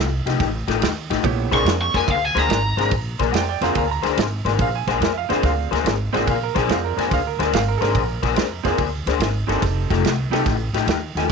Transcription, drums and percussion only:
0.27 snare, ride
0.40 kick, snare, ride
0.68 snare, ride
0.82 snare, ride
1.10 snare, ride
1.24 kick, ride
1.52 kick, snare, ride
1.66 snare, ride
1.94 kick, snare, ride
2.08 kick, ride
2.36 snare, ride
2.50 snare, ride
2.78 snare, ride
2.91 kick, ride
3.19 kick, snare, ride
3.34 snare, ride
3.61 snare, ride
3.75 kick, ride
4.03 snare, ride
4.18 snare, ride
4.46 snare, ride
4.59 kick, ride
4.88 kick, snare, ride
5.02 snare, ride
5.30 snare, ride
5.43 kick, snare, ride
5.73 snare, ride
5.86 snare, ride
6.14 snare, ride
6.27 kick, ride
6.56 kick, snare, ride
6.69 snare, ride
6.98 snare, ride
7.11 kick, snare, ride
7.40 snare, ride
7.53 snare, ride
7.82 snare, ride
7.95 kick, ride
8.23 kick, snare, ride
8.36 snare, ride
8.65 kick, snare, ride
8.78 kick, ride
9.07 snare, ride
9.20 snare, ride
9.49 snare, ride
9.62 kick, snare, ride
9.90 kick, snare, ride
10.04 snare, ride
10.33 snare, ride
10.46 kick, snare, ride
10.74 snare, ride
10.88 snare, ride
11.17 snare, ride

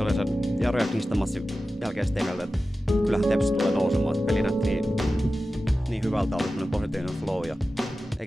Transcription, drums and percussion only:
0.09 kick, closed hi-hat
0.27 closed hi-hat
0.43 closed hi-hat
0.62 kick, closed hi-hat
0.80 finger snap, snare, closed hi-hat
1.00 closed hi-hat
1.14 kick, closed hi-hat
1.35 closed hi-hat
1.49 snare, closed hi-hat
1.68 closed hi-hat
1.85 closed hi-hat
2.03 kick, closed hi-hat
2.19 finger snap, snare, closed hi-hat
2.40 closed hi-hat
2.54 kick, open hi-hat
2.74 closed hi-hat
2.88 kick, closed hi-hat
3.07 closed hi-hat
3.23 closed hi-hat
3.41 kick, closed hi-hat
3.59 finger snap, snare, closed hi-hat
3.80 closed hi-hat
3.93 kick, closed hi-hat
4.15 closed hi-hat
4.29 kick, snare, closed hi-hat
4.48 closed hi-hat
4.63 kick, closed hi-hat
4.83 closed hi-hat
4.98 finger snap, snare, closed hi-hat
5.19 closed hi-hat
5.33 open hi-hat
5.53 closed hi-hat
5.67 kick, closed hi-hat
5.86 closed hi-hat
6.03 closed hi-hat
6.20 kick, closed hi-hat
6.39 finger snap, snare, closed hi-hat
6.59 closed hi-hat
6.73 kick, closed hi-hat
6.94 closed hi-hat
7.08 snare, closed hi-hat
7.27 closed hi-hat
7.44 closed hi-hat
7.61 kick, closed hi-hat
7.77 finger snap, snare, closed hi-hat
7.98 snare, closed hi-hat
8.12 kick, closed hi-hat

